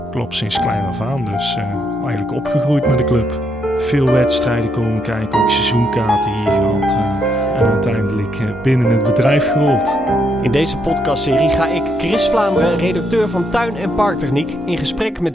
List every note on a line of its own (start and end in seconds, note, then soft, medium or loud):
0.00 0.50 F2 soft
0.00 0.50 F3 soft
0.00 0.51 A#3 soft
0.00 0.51 D#4 soft
0.00 0.52 G4 soft
0.00 0.15 F5 medium
0.55 2.80 A#1 soft
0.55 1.34 G5 medium
1.33 2.47 F5 soft
1.72 2.80 D4 soft
1.72 2.81 F4 soft
2.45 2.83 D5 medium
2.83 5.31 D2 soft
2.83 3.65 C5 medium
3.63 4.07 A4 medium
4.07 5.30 D4 soft
4.07 5.30 F4 soft
4.07 5.34 D5 medium
5.33 6.45 C#2 soft
5.33 6.44 D#4 soft
5.33 6.44 F4 soft
5.33 6.10 A#5 medium
6.09 6.47 G#5 medium
6.46 7.59 C2 soft
6.46 7.59 D4 soft
6.46 7.59 G4 soft
6.46 6.85 E5 medium
6.82 7.22 G5 medium
7.21 7.62 C5 medium
7.60 10.04 G1 soft
7.60 8.85 A#4 medium
8.84 10.04 D4 soft
8.84 10.04 F4 soft
8.84 9.07 C5 medium
9.05 9.27 D5 medium
9.26 9.48 D#5 medium
9.47 9.68 F5 medium
9.67 9.88 G5 medium
9.87 10.08 A5 medium
10.07 12.53 C2 soft
10.07 10.89 G5 medium
10.88 11.31 F5 medium
11.31 12.53 D4 soft
11.31 12.53 E4 soft
11.31 12.14 E5 medium
12.13 12.56 D5 medium
12.56 15.00 A#1 soft
12.56 13.84 A#4 medium
13.84 15.00 D4 soft
13.84 15.00 F4 soft